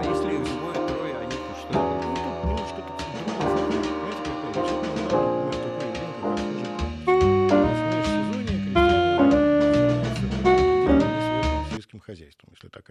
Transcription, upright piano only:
0, 0, Header, 1, 2, 480
1, 0, Start_track
1, 0, Key_signature, -3, "major"
1, 0, Tempo, 421644
1, 36, Time_signature, 4, 2, 24, 8
1, 13401, End_track
2, 0, Start_track
2, 0, Title_t, "Upright piano"
2, 0, Program_c, 0, 0
2, 0, Note_on_c, 0, 39, 44
2, 0, Note_on_c, 0, 51, 41
2, 32, Note_on_c, 0, 62, 39
2, 58, Note_on_c, 0, 65, 38
2, 88, Note_on_c, 0, 67, 47
2, 815, Note_off_c, 0, 51, 0
2, 832, Note_on_c, 0, 51, 35
2, 845, Note_on_c, 0, 60, 30
2, 848, Note_off_c, 0, 65, 0
2, 859, Note_on_c, 0, 63, 31
2, 865, Note_on_c, 0, 65, 35
2, 1924, Note_off_c, 0, 39, 0
2, 1956, Note_off_c, 0, 51, 0
2, 1957, Note_off_c, 0, 62, 0
2, 1963, Note_off_c, 0, 60, 0
2, 1969, Note_off_c, 0, 63, 0
2, 1972, Note_off_c, 0, 65, 0
2, 1977, Note_on_c, 0, 40, 44
2, 1984, Note_off_c, 0, 67, 0
2, 1985, Note_on_c, 0, 52, 36
2, 1986, Note_on_c, 0, 61, 39
2, 1987, Note_on_c, 0, 66, 37
2, 1993, Note_on_c, 0, 68, 45
2, 3868, Note_on_c, 0, 39, 48
2, 3880, Note_on_c, 0, 51, 47
2, 3889, Note_off_c, 0, 40, 0
2, 3893, Note_off_c, 0, 52, 0
2, 3894, Note_off_c, 0, 61, 0
2, 3894, Note_off_c, 0, 66, 0
2, 3897, Note_off_c, 0, 68, 0
2, 3901, Note_on_c, 0, 62, 45
2, 3910, Note_on_c, 0, 65, 42
2, 3927, Note_on_c, 0, 67, 55
2, 5158, Note_off_c, 0, 51, 0
2, 5176, Note_on_c, 0, 51, 36
2, 5185, Note_off_c, 0, 65, 0
2, 5185, Note_on_c, 0, 60, 33
2, 5193, Note_on_c, 0, 63, 33
2, 5202, Note_on_c, 0, 65, 38
2, 5787, Note_on_c, 0, 46, 44
2, 5794, Note_off_c, 0, 39, 0
2, 5801, Note_off_c, 0, 60, 0
2, 5806, Note_off_c, 0, 51, 0
2, 5811, Note_off_c, 0, 62, 0
2, 5813, Note_on_c, 0, 53, 41
2, 5815, Note_off_c, 0, 63, 0
2, 5818, Note_on_c, 0, 60, 42
2, 5820, Note_off_c, 0, 65, 0
2, 5824, Note_off_c, 0, 67, 0
2, 5833, Note_on_c, 0, 62, 42
2, 5844, Note_on_c, 0, 68, 50
2, 7069, Note_off_c, 0, 62, 0
2, 7085, Note_on_c, 0, 56, 37
2, 7087, Note_on_c, 0, 62, 31
2, 7102, Note_on_c, 0, 65, 32
2, 7113, Note_on_c, 0, 70, 39
2, 7713, Note_off_c, 0, 46, 0
2, 7721, Note_off_c, 0, 56, 0
2, 7721, Note_off_c, 0, 62, 0
2, 7726, Note_off_c, 0, 53, 0
2, 7728, Note_off_c, 0, 60, 0
2, 7729, Note_off_c, 0, 65, 0
2, 7734, Note_off_c, 0, 70, 0
2, 7742, Note_off_c, 0, 68, 0
2, 8539, Note_on_c, 0, 55, 52
2, 8542, Note_on_c, 0, 58, 49
2, 8545, Note_on_c, 0, 65, 63
2, 8547, Note_on_c, 0, 62, 49
2, 8671, Note_off_c, 0, 55, 0
2, 8673, Note_off_c, 0, 58, 0
2, 8675, Note_off_c, 0, 62, 0
2, 8675, Note_off_c, 0, 65, 0
2, 10445, Note_on_c, 0, 56, 48
2, 10445, Note_on_c, 0, 59, 47
2, 10446, Note_on_c, 0, 62, 48
2, 10450, Note_on_c, 0, 65, 56
2, 10583, Note_off_c, 0, 56, 0
2, 10584, Note_off_c, 0, 59, 0
2, 10584, Note_off_c, 0, 62, 0
2, 10586, Note_off_c, 0, 65, 0
2, 12364, Note_on_c, 0, 62, 49
2, 12365, Note_on_c, 0, 55, 50
2, 12365, Note_on_c, 0, 58, 49
2, 12365, Note_on_c, 0, 63, 62
2, 12502, Note_off_c, 0, 62, 0
2, 12503, Note_off_c, 0, 55, 0
2, 12503, Note_off_c, 0, 58, 0
2, 12503, Note_off_c, 0, 63, 0
2, 13401, End_track
0, 0, End_of_file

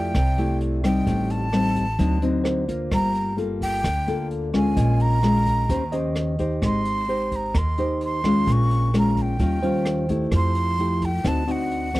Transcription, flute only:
0, 0, Header, 1, 2, 480
1, 0, Start_track
1, 0, Tempo, 462606
1, 1110, Time_signature, 4, 2, 24, 8
1, 12443, End_track
2, 0, Start_track
2, 0, Title_t, "Flute"
2, 0, Program_c, 0, 73
2, 0, Note_on_c, 0, 79, 100
2, 599, Note_off_c, 0, 79, 0
2, 884, Note_on_c, 0, 79, 81
2, 1356, Note_on_c, 0, 81, 98
2, 1371, Note_off_c, 0, 79, 0
2, 2312, Note_off_c, 0, 81, 0
2, 3047, Note_on_c, 0, 82, 103
2, 3484, Note_off_c, 0, 82, 0
2, 3764, Note_on_c, 0, 79, 107
2, 4434, Note_off_c, 0, 79, 0
2, 4730, Note_on_c, 0, 80, 85
2, 5203, Note_on_c, 0, 82, 101
2, 5218, Note_off_c, 0, 80, 0
2, 6154, Note_off_c, 0, 82, 0
2, 6902, Note_on_c, 0, 84, 90
2, 7633, Note_on_c, 0, 82, 85
2, 7649, Note_off_c, 0, 84, 0
2, 7866, Note_on_c, 0, 84, 98
2, 7881, Note_off_c, 0, 82, 0
2, 8326, Note_off_c, 0, 84, 0
2, 8348, Note_on_c, 0, 84, 88
2, 8841, Note_on_c, 0, 85, 105
2, 8857, Note_off_c, 0, 84, 0
2, 9294, Note_off_c, 0, 85, 0
2, 9320, Note_on_c, 0, 82, 87
2, 9563, Note_on_c, 0, 79, 86
2, 9579, Note_off_c, 0, 82, 0
2, 10495, Note_off_c, 0, 79, 0
2, 10748, Note_on_c, 0, 84, 111
2, 11465, Note_on_c, 0, 79, 97
2, 11481, Note_off_c, 0, 84, 0
2, 11699, Note_on_c, 0, 81, 97
2, 11715, Note_off_c, 0, 79, 0
2, 11946, Note_on_c, 0, 78, 94
2, 11962, Note_off_c, 0, 81, 0
2, 12443, Note_off_c, 0, 78, 0
2, 12443, End_track
0, 0, End_of_file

